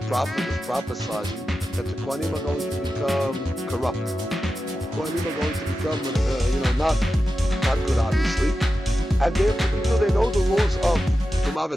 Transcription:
Already playing: A3 C#4 E4 F#4 A4 C#5 F#5
0.01 A2, closed hi-hat
0.13 F#2, shaker
0.24 A2 E4, closed hi-hat, shaker
0.34 E3 E5, snare, shaker
0.50 E2, closed hi-hat
0.63 shaker
0.74 F#3, closed hi-hat, shaker
0.87 F#2, shaker
0.99 A2, snare, closed hi-hat
1.12 E3, snare, shaker
1.24 F#2, snare, closed hi-hat, shaker
1.36 shaker
1.48 E2, snare, closed hi-hat
1.61 F#2, snare, shaker
1.73 F#2, closed hi-hat, shaker
1.85 F#2, shaker
1.97 A2, closed hi-hat
2.11 shaker
2.22 F#2 C#4 F#4 A4 B4, closed hi-hat, shaker
2.35 F#2, snare, shaker
2.47 E2, open hi-hat
2.59 F#3, shaker
2.71 F#2, closed hi-hat, shaker
2.84 E2, snare, shaker
2.95 A2, closed hi-hat
3.08 F#2, snare, closed hi-hat, shaker
3.20 A2, closed hi-hat, shaker
3.33 F#3, snare, shaker
3.45 E2, closed hi-hat
3.57 F#3, shaker
3.69 F#2, closed hi-hat, shaker
3.82 E2, closed hi-hat, shaker
3.94 A2, closed hi-hat
4.07 F#2, shaker
4.18 A2, closed hi-hat, noise sweep, shaker
4.30 E3, snare, shaker
4.43 E2, snare, closed hi-hat
4.56 shaker
4.67 F#3, closed hi-hat, shaker
4.80 F#2, shaker
4.92 A2, closed hi-hat
5.05 E3, snare, shaker
5.17 F#2, closed hi-hat, shaker
5.29 shaker
5.41 E2, snare, closed hi-hat
5.54 F#2, snare, shaker
5.66 F#2, open hi-hat, shaker
5.79 F#2, shaker
5.91 A2, snare, closed hi-hat
6.03 snare, closed hi-hat, shaker
6.15 F#2 A3 C#4 F#4 A4 C#5, kick, closed hi-hat, crash, ride
6.28 F#2, snare, closed hi-hat
6.40 F#1 E2, open hi-hat, ride
6.53 F#3, closed hi-hat
6.64 F#2, kick, snare, clap, closed hi-hat, ride
6.77 E2, snare, closed hi-hat
6.82 F#5
6.89 F#1 A2, closed hi-hat, open hi-hat, ride
7.02 F#2, snare, closed hi-hat
7.14 A2, kick, closed hi-hat, ride
7.26 F#3, snare, closed hi-hat
7.38 F#1 E2, closed hi-hat, open hi-hat, ride
7.51 F#3, clap, closed hi-hat
7.63 F#2, kick, snare, clap, closed hi-hat, ride
7.75 E2 C#4 F#4 A4, closed hi-hat
7.88 C#2 A2, closed hi-hat, open hi-hat, ride
8.00 F#2, closed hi-hat
8.11 A2 C#4 E4 F#4 C#5, kick, closed hi-hat, ride
8.25 E3, snare, closed hi-hat
8.37 F#1 E2, closed hi-hat, open hi-hat, ride
8.49 closed hi-hat
8.61 F#3, kick, snare, clap, closed hi-hat, ride
8.74 F#2, closed hi-hat
8.86 F#1 A2, closed hi-hat, open hi-hat, ride
8.98 E3, snare, closed hi-hat
9.11 F#2, kick, closed hi-hat, ride
9.23 closed hi-hat
9.35 F#1 E2, snare, closed hi-hat, open hi-hat, ride
9.48 F#2 C#4 F#4 A4, snare, closed hi-hat
9.60 F#2, kick, snare, clap, closed hi-hat, ride
9.72 F#2 C#4 F#4 A4, closed hi-hat
9.84 C#2 A2 C#4 F#4 A4, closed hi-hat, open hi-hat, ride
9.97 closed hi-hat
10.09 F#2 C#4 F#4 A4, kick, closed hi-hat, ride
10.22 F#2, snare, closed hi-hat
10.34 F#1 E2, open hi-hat, ride
10.46 F#3, closed hi-hat
10.58 F#2, kick, snare, clap, closed hi-hat, ride
10.70 E2, snare, closed hi-hat
10.83 F#1 A2, closed hi-hat, open hi-hat, ride
10.95 F#2, snare, closed hi-hat
11.07 A2, kick, closed hi-hat, open hi-hat, ride
11.20 F#3, closed hi-hat
11.32 F#1 E2, snare, open hi-hat, ride
11.44 F#3, clap, closed hi-hat, open hi-hat

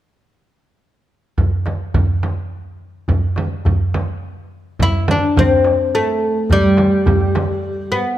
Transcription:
1.38 frame drum, darbuka dum
1.66 darbuka tek, frame drum
1.94 darbuka dum, frame drum
2.23 darbuka tek, frame drum
2.38 darbuka ka
3.08 darbuka dum, frame drum
3.36 darbuka tek, frame drum
3.65 darbuka dum, frame drum
3.94 darbuka tek, frame drum
4.09 darbuka ka
4.79 E4, darbuka dum, frame drum
5.08 D4, darbuka tek, frame drum
5.36 C4, darbuka dum, frame drum
5.64 darbuka tek
5.95 A3
6.35 darbuka ka
6.50 G3, darbuka dum, frame drum
6.77 darbuka tek, frame drum
7.06 darbuka dum, frame drum
7.35 darbuka tek, frame drum
7.92 B3
8.07 darbuka ka

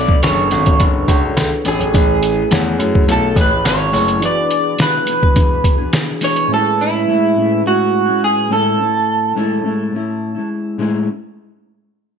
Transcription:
Already playing: B1 B3 D4 F#4 A4 B4 D5
0.08 kick
0.22 F#1 B3 D4 A4 C#5, snare, closed hi-hat, tambourine
0.50 G#1 B3 D4 A4 C#5, snare, closed hi-hat, tambourine
0.66 kick, closed hi-hat
0.79 F#1 B3 D4 A4 C#5, kick, closed hi-hat
1.07 C#2 D4 F#4 A4 C#5, kick, closed hi-hat, tambourine
1.23 D4 A4 C#5
1.37 C#2, snare, closed hi-hat, tambourine
1.64 A1 B3 D4 G#4 A4 C#5, closed hi-hat, tambourine
1.80 A1, closed hi-hat
1.92 A1 A3 C#4 E4 G#4, kick, closed hi-hat, tambourine
1.96 B4 C#5
2.23 closed hi-hat, tambourine
2.50 E2 A3 E4 G#4 C#5, snare, closed hi-hat, tambourine
2.78 F#2 A3 E4 G#4 C#5, closed hi-hat
2.95 kick
3.06 B1 A3 E4 G#4 C#5, closed hi-hat
3.12 A4
3.35 A1 C#4 E4 G#4 B4, kick, closed hi-hat, tambourine
3.41 B4
3.50 E4 G#4 C#5
3.65 G#1 C#5, snare, closed hi-hat, tambourine
3.92 F#1 A3 E4 G#4 C#5, open hi-hat, tambourine
4.08 closed hi-hat
4.20 E3 B3 D4 F#4 G#4, closed hi-hat
4.24 G#4 B4 D5
4.51 closed hi-hat
4.78 E3 B3 D4 G#4 B4, snare, closed hi-hat
5.07 E3 B3 D4 G#4, closed hi-hat
5.23 kick
5.34 E3 B3 D4 G#4, kick, closed hi-hat
5.64 kick, closed hi-hat
5.78 B3 D4 G#4
5.93 snare, closed hi-hat
6.21 E3 B3 D4 G#4 C#5, open hi-hat
6.36 closed hi-hat
6.48 A2 G#3 C#4 E4
6.52 C#4 E4 G#4 A4 B4
6.81 E4
7.07 A2 G#3 C#4 E4
7.36 A2 G#3 C#4 E4
7.64 A2 G#3 C#4 E4 F#4
8.06 G#3 C#4 E4
8.24 G#4
8.49 A2 G#3 C#4 E4 A4
8.77 A2 C#4
8.81 E4
9.35 A2 G#3 C#4 E4
9.63 A2 G#3 C#4 E4
9.92 A2 C#4 E4
10.35 G#3 C#4 E4
10.78 A2 G#3 C#4 E4

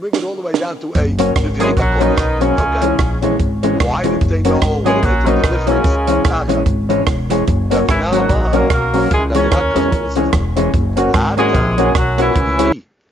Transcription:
0.13 snare
0.54 snare
0.95 F#1, kick, closed hi-hat
1.19 F#3 A#3 C#4 F#4 A#4 C#5, closed hi-hat
1.36 G#1, kick, cross-stick, closed hi-hat
1.59 F#3 G#3 A#3 C#4 E4 F#4 G#4 A#4 C#5, closed hi-hat
1.77 A#1 F#3 C#4 F#4, kick, closed hi-hat
2.00 D#3 F#3 A#3 B3 C#4 D#4 F#4 A#4 C#5, closed hi-hat
2.17 B1, kick, cross-stick, closed hi-hat
2.40 C#3 F#3 G#3 A#3 C#4 F#4 A#4 C#5, closed hi-hat
2.58 C#2, kick, closed hi-hat
2.81 E3 G#3 C#4 E4 G#4 C#5, closed hi-hat
2.99 A#1, kick, cross-stick, closed hi-hat
3.22 E3 G#3 C#4 E4 G#4 C#5, closed hi-hat
3.40 G#1, kick, closed hi-hat
3.63 E3 G#3 C#4 E4 G#4 C#5, closed hi-hat
3.80 E1, kick, cross-stick, closed hi-hat
4.03 E3 G#3 C#4 E4 G#4 C#5, closed hi-hat
4.21 F#1, kick, closed hi-hat
4.45 F#3 A#3 C#4 F#4 A#4 C#5, closed hi-hat
4.62 G#1, kick, cross-stick, closed hi-hat
4.84 F#3 G#3 A#3 C#4 E4 F#4 G#4 A#4 C#5, closed hi-hat
5.03 A#1 F#3 C#4 F#4, kick, closed hi-hat
5.26 D#3 F#3 A#3 B3 C#4 D#4 F#4 A#4 C#5, closed hi-hat
5.44 B1, kick, cross-stick, closed hi-hat
5.67 C#3 F#3 G#3 A#3 C#4 F#4 A#4 C#5, closed hi-hat
5.84 C#2, kick, closed hi-hat
6.07 E3 G#3 C#4 E4 G#4 C#5, closed hi-hat
6.25 A#1, kick, cross-stick, closed hi-hat
6.48 E3 G#3 C#4 E4 G#4 C#5, closed hi-hat
6.66 G#1, kick, closed hi-hat
6.89 E3 G#3 C#4 E4 G#4 C#5, closed hi-hat
7.07 E1, kick, cross-stick, closed hi-hat
7.30 E3 G#3 C#4 E4 G#4 C#5, closed hi-hat
7.47 F#1, kick, closed hi-hat
7.70 F#3 A#3 C#4 F#4 A#4 C#5, closed hi-hat
7.88 G#1 E3 C#4 E4, kick, cross-stick, closed hi-hat
8.12 F#3 A#3 C#4 D#4 F#4 A#4 C#5, closed hi-hat
8.29 A#1, kick, closed hi-hat
8.52 F#3 A#3 C#4 F#4 A#4 C#5, closed hi-hat
8.70 B1 A#3 F#4 A#4, kick, cross-stick, closed hi-hat
8.93 F#3 A#3 C#4 F#4 A#4 C#5, open hi-hat
9.11 C#2 G#3 E4 G#4, kick, closed hi-hat
9.34 E3 G#3 C#4 E4 G#4 A#4 C#5, closed hi-hat
9.52 D#2, kick, cross-stick, closed hi-hat
9.75 E2 E3 G#3 C#4 E4 G#4 C#5, closed hi-hat
9.92 C#2, kick, closed hi-hat
10.15 E3 G#3 C#4 E4 G#4 C#5, closed hi-hat
10.33 E1, kick, cross-stick, closed hi-hat
10.56 E3 G#3 C#4 E4 G#4 C#5, closed hi-hat
10.74 F#1, kick, closed hi-hat
10.96 A#3 C#4 F#4 A#4 C#5, closed hi-hat
11.14 G#1, kick, cross-stick, closed hi-hat
11.37 G#3 A#3 C#4 E4 F#4 G#4 A#4 C#5, closed hi-hat
11.54 A#1, kick, closed hi-hat
11.78 A#3 C#4 F#4 A#4 C#5, closed hi-hat
11.95 B1 F#3 C#4 F#4, kick, cross-stick, closed hi-hat
12.18 E3 A#3 C#4 E4 F#4 A#4 C#5, closed hi-hat
12.35 C#2, kick, closed hi-hat
12.58 G#3 C#4 E4 G#4 C#5, closed hi-hat

